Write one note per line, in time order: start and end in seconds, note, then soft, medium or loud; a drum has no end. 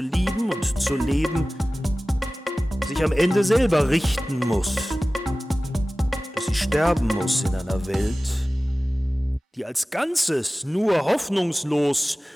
0.13 0.22 C2 medium
0.13 0.21 C4 medium
0.13 kick loud
0.13 shaker medium
0.27 0.34 G1 loud
0.27 0.33 C4 medium
0.27 cross-stick medium
0.27 shaker medium
0.39 shaker soft
0.51 0.61 F4 medium
0.51 cross-stick medium
0.51 shaker soft
0.62 kick loud
0.62 shaker soft
0.76 0.91 C2 loud
0.76 0.82 G3 medium
0.76 shaker soft
0.87 cross-stick medium
0.87 shaker medium
1.00 1.07 A#1 medium
1.00 1.06 D#4 loud
1.00 shaker soft
1.11 kick loud
1.11 shaker soft
1.24 1.34 F4 medium
1.24 cross-stick medium
1.24 shaker medium
1.35 1.44 C2 medium
1.35 1.48 C4 loud
1.35 mid tom medium
1.35 shaker soft
1.50 shaker soft
1.60 1.72 C4 medium
1.60 kick loud
1.60 shaker medium
1.74 mid tom medium
1.74 shaker soft
1.84 1.93 G1 medium
1.84 1.97 G3 medium
1.84 kick medium
1.84 shaker medium
1.99 shaker medium
2.09 2.18 C2 loud
2.09 2.16 C4 medium
2.09 kick loud
2.09 shaker medium
2.22 2.29 G1 medium
2.22 2.28 C4 medium
2.22 cross-stick loud
2.22 shaker medium
2.34 shaker medium
2.47 2.57 F4 medium
2.47 cross-stick medium
2.47 shaker medium
2.58 kick loud
2.58 shaker soft
2.71 2.86 C2 loud
2.71 2.77 G3 medium
2.71 shaker medium
2.82 cross-stick medium
2.82 shaker medium
2.95 3.02 A#1 medium
2.95 3.01 D#4 loud
2.95 shaker medium
3.06 kick loud
3.06 shaker medium
3.20 3.30 F4 medium
3.20 cross-stick medium
3.20 shaker medium
3.31 3.44 C4 loud
3.31 mid tom medium
3.31 shaker medium
3.44 mid tom medium
3.44 shaker medium
3.55 3.67 C4 medium
3.55 kick loud
3.55 shaker medium
3.69 shaker medium
3.80 3.92 G3 medium
3.80 kick medium
3.80 shaker medium
3.94 shaker medium
4.04 4.13 C2 loud
4.04 4.11 C4 medium
4.04 kick loud
4.04 shaker medium
4.17 4.24 G1 loud
4.17 4.23 C4 medium
4.17 cross-stick loud
4.17 shaker loud
4.29 shaker medium
4.42 4.52 F4 medium
4.42 cross-stick medium
4.42 shaker medium
4.53 kick loud
4.53 shaker medium
4.66 4.81 C2 loud
4.66 4.72 G3 medium
4.66 shaker medium
4.77 cross-stick medium
4.77 shaker medium
4.90 4.98 A#1 medium
4.90 4.96 D#4 loud
4.90 shaker medium
5.02 kick loud
5.02 shaker medium
5.15 5.25 F4 medium
5.15 cross-stick medium
5.15 shaker loud
5.26 5.35 C2 medium
5.26 5.39 C4 loud
5.26 mid tom medium
5.26 shaker medium
5.40 shaker medium
5.50 5.62 C4 medium
5.50 kick loud
5.50 shaker loud
5.64 mid tom medium
5.64 shaker medium
5.75 5.84 G1 medium
5.75 5.87 G3 medium
5.75 kick medium
5.75 shaker medium
5.89 shaker medium
5.99 6.08 C2 loud
5.99 6.06 C4 medium
5.99 kick loud
5.99 shaker loud
6.12 6.20 G1 loud
6.12 6.19 C4 medium
6.12 cross-stick medium
6.12 shaker loud
6.24 shaker medium
6.37 6.47 F4 medium
6.37 cross-stick medium
6.37 shaker soft
6.48 kick loud
6.48 shaker medium
6.61 6.76 C2 loud
6.61 6.67 G3 medium
6.61 shaker medium
6.72 cross-stick medium
6.72 shaker loud
6.85 6.93 A#1 medium
6.85 6.91 D#4 loud
6.85 shaker medium
6.97 kick loud
6.97 shaker medium
7.10 7.20 F4 medium
7.10 cross-stick medium
7.10 shaker loud
7.21 7.34 C4 loud
7.21 mid tom medium
7.21 shaker medium
7.34 mid tom medium
7.34 shaker medium
7.45 7.58 C4 medium
7.45 kick loud
7.45 shaker loud
7.59 shaker medium
7.70 7.82 G3 medium
7.70 kick medium
7.70 shaker medium
7.84 shaker medium
7.94 9.37 C2 loud
7.94 8.17 C4 loud
7.94 kick loud
7.94 crash medium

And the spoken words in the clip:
lieben und zu leben sich am Ende selber richten muss, dass sie sterben muss in einer Welt, die als Ganzes nur hoffnungslos